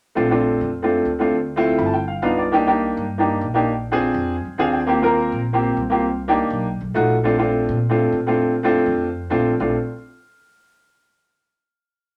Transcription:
0.15 A#1 A3 C4 D4 F4
0.29 A3 C4 D4 F4
0.61 F2
0.82 A3 C4 D4 F4
1.05 D2
1.19 A3 C4 D4 F4
1.56 A3 C4 E4 F4
1.78 G1 B5
1.86 A5
1.94 G5
2.08 F5
2.22 C2 B3 D4 D#4 F4 F5
2.38 D5
2.52 A#3 D4 D#4 G4
2.66 A#3 D4 D#4 G4
2.97 G2
3.18 A#3 D4 D#4 G4
3.41 A#1
3.54 A#3 D4 D#4 G4
3.92 C4 D4 F4 G#4
4.14 F2
4.45 F2
4.58 D#2 C4 D4 F4 G#4 F5
4.73 G5
4.87 A#3 C4 F4 G4
5.02 A#3 C4 F4 A#4
5.32 A#1
5.53 A#3 C4 F4 G4
5.77 C2
5.90 A#3 C4 F4 G4
6.28 A#3 D4 D#4 G4
6.50 B1
6.81 B1
6.94 A#1 A3 D#4 F4 F#4
7.24 A3 C4 D4 F4
7.38 A3 C4 D4 F4
7.69 A#2
7.89 A3 C4 D4 F4
8.12 A#2
8.27 A3 C4 D4 F4
8.63 A3 C4 D4 F4
8.86 F2
9.30 A#1 A3 C4 D4 F4
9.60 A#1 A3 C4 D4 F4

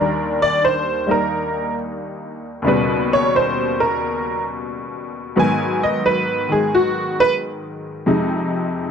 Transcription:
Already playing: D#2 D#3 G3 A#4
0.00 D4
0.42 D5
0.65 C5
1.06 G3 A#3 D#4
1.11 A#4
2.62 D#2 C#3 G3
2.67 B2 B4
3.13 C#5
3.36 C5
3.80 A#4
5.36 G#2 D#3 F#3 B3 G#5
5.83 D#5
6.06 B4
6.49 D#3 G#3 G#4
6.75 F#4
7.20 B4
8.06 F2 C3 G#3 D#4

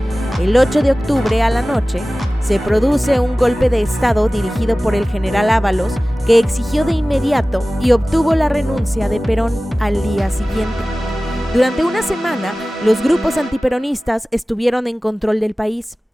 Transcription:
Already playing: A2 C3 G3 A3 C4 E4 A4
0.00 G3 C4 E4 A4 G5
0.10 A1, open hi-hat
0.34 A1 G3 C4 E4 A4 F#5, kick, clap
0.57 A1, open hi-hat
0.80 A1 A2 G3 C4 E4 A4 B4 E5, kick
1.04 A1, open hi-hat
1.16 G3 C4 E4 A4 F#5, clap
1.27 A1, kick, clap
1.39 A1
1.50 A1 A2 G3 C4 E4 A4 G5, open hi-hat
1.74 A1, kick
1.86 G3 C4 E4 A4 G5
1.98 A1, open hi-hat
2.21 A1 G3 C4 E4 A4 F#5, kick, clap
2.45 A1, open hi-hat
2.56 open hi-hat
2.67 B1 B2 D#3 F#3 B3 D#4 B4 D#5, kick
2.92 B1, open hi-hat
3.03 F#3 B3 D#4 B4 F#5
3.15 B1, kick
3.27 B1
3.37 B1 B2 F#3 B3 D#4 B4 A5, open hi-hat
3.62 B1, kick
3.74 F#3 B3 D#4 B4 A5
3.85 B1, open hi-hat
4.09 B1 F#3 B3 D#4 B4 F#5, kick
4.32 B1, open hi-hat
4.54 B1 B2 F#3 B3 D#4 B4 D#5, kick
4.79 B1, open hi-hat
4.91 F#3 B3 D#4 B4 F#5
5.03 B1, kick
5.14 B1
5.25 B1 B2 F#3 B3 D#4 B4 A5, open hi-hat
5.49 B1, kick
5.61 F#3 B3 D#4 B4 A5
5.73 B1, open hi-hat
5.96 B1 F#3 B3 D#4 B4 F#5, kick
6.20 B1, open hi-hat
6.32 open hi-hat
6.42 G1 G2 D3 G3 B3 D4 B4 D5, kick
6.67 G1, open hi-hat
6.78 G3 B3 D4 B4 E5
6.90 G1, kick
7.02 G1
7.12 G1 G2 G3 B3 D4 B4 G5, open hi-hat
7.37 G1, kick
7.49 G3 B3 D4 B4 G5
7.60 G1, open hi-hat
7.84 G1 G3 B3 D4 B4 E5, kick
8.07 G1, open hi-hat
8.29 G1 G2 G3 B3 D4 B4 D5, kick
8.54 G1, open hi-hat
8.66 G3 B3 D4 B4 E5
8.78 G1, kick
8.89 G1
9.00 G1 G2 G3 B3 D4 B4 G5, open hi-hat
9.24 G1, kick
9.36 G3 B3 D4 B4 G5
9.48 G1, open hi-hat
9.71 G1 G3 B3 D4 B4 E5, kick
9.94 D2 G3 B3 D4 B4, open hi-hat
10.06 open hi-hat
10.16 E1 E3 G3 B3 E4 G4 B4 E5 B5, kick, snare

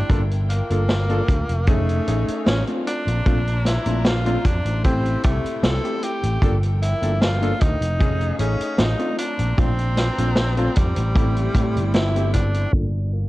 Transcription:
Already playing: D4 G5
0.10 G1 A#3 D4 F4 A4 A#4, kick, closed hi-hat
0.31 closed hi-hat
0.50 A#3, closed hi-hat
0.70 G1 A#3 D4 F4 A4, closed hi-hat
0.89 snare, closed hi-hat
1.09 A#3 D4 F4 A4, closed hi-hat
1.28 D2, kick, closed hi-hat
1.49 F1, closed hi-hat
1.67 A3 C#4 D#4 G#4 C#5 F5, kick, closed hi-hat
1.89 closed hi-hat
2.07 A1 A3 C#4 D#4 G#4, closed hi-hat
2.28 muted fretless electric bass stroke, closed hi-hat
2.46 A1 C#4, snare, closed hi-hat
2.67 A3 C4 D4 F4, closed hi-hat
2.87 D4 C5 A#5, closed hi-hat
3.07 A#1, closed hi-hat
3.26 A#1 A3 C4 D4 F4, kick, closed hi-hat
3.48 closed hi-hat
3.65 E4, snare, closed hi-hat
3.86 A#1 A3 C4 D4 F4, closed hi-hat
4.05 F4, snare, closed hi-hat
4.25 A3 C4 D4 F4, closed hi-hat
4.45 F2 D4, kick, closed hi-hat
4.65 A1, closed hi-hat
4.84 A3 C4 E4 G4 G5, kick, closed hi-hat
5.05 closed hi-hat
5.23 C2 A3 C4 E4 G4, kick, closed hi-hat
5.44 muted fretless electric bass stroke, closed hi-hat
5.63 C2 A4, snare, closed hi-hat
5.83 A3 C4 E4 G4, closed hi-hat
6.03 G4, closed hi-hat
6.23 A1, closed hi-hat
6.42 G1 F3 A#3 D4 F4 A4 A#4, kick, closed hi-hat
6.63 closed hi-hat
6.82 E4, closed hi-hat
7.01 G1 A#3 D4 F4 A4, closed hi-hat
7.21 F4, snare, closed hi-hat
7.41 A#3 D4 F4 A4, closed hi-hat
7.61 D2 D#4, kick, closed hi-hat
7.81 F1, closed hi-hat
8.00 A3 C#4 D#4 G#4 C#5 F5, kick, closed hi-hat
8.21 closed hi-hat
8.39 A1 A3 C#4 D#4 G#4, closed hi-hat
8.60 muted fretless electric bass stroke, closed hi-hat
8.78 A1 D#4, snare, closed hi-hat
8.99 A3 C4 D4 F4, closed hi-hat
9.18 D4 C5 A#5, closed hi-hat
9.39 A#1, closed hi-hat
9.57 A#1 A3 C4 D4 F4, kick, closed hi-hat
9.78 closed hi-hat
9.97 snare, closed hi-hat
10.18 A#1 A3 C4 D4 F4, closed hi-hat
10.36 snare, closed hi-hat
10.57 A3 C4 D4 F4, closed hi-hat
10.76 F2 G3, kick, closed hi-hat
10.96 A1, closed hi-hat
11.15 A3 C4 E4 G4 G5, kick, closed hi-hat
11.36 closed hi-hat
11.54 A2 A3 C4 E4 G4, kick, closed hi-hat
11.76 G1, closed hi-hat
11.94 E4, snare, closed hi-hat
12.15 A3 C4 E4 G4, closed hi-hat
12.34 D4, kick, closed hi-hat
12.54 closed hi-hat
12.73 G1 A#3 D4 F4 A4 A#4 G5, kick
12.94 closed hi-hat
13.13 A#3, closed hi-hat

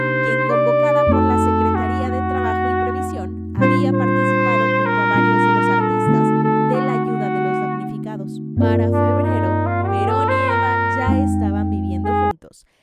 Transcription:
Already playing: C3 A#3 D4 D#4 G4 C5
0.50 D5
1.07 F2 A3 C4
1.12 D#4 F#4 A4
1.75 F#4
2.07 F#4
3.57 A#2 G3 C4
3.61 D4 F4 C5
3.93 C5
4.86 A#4
5.15 A#2 G3 C4 D4 F4
5.80 A4
6.07 D3 A3 C4
6.11 D#4 F#4
6.44 A4
6.74 F#4
7.06 F#4
8.57 G2 A#3 C4 D5
8.62 F4 A#4
8.93 D4
9.24 D#4
9.66 F4
9.83 F#4 G4
10.08 A4
10.28 C5
10.49 A#4
11.07 F2 G#3 C4
11.11 D#4 G5
12.04 G#4

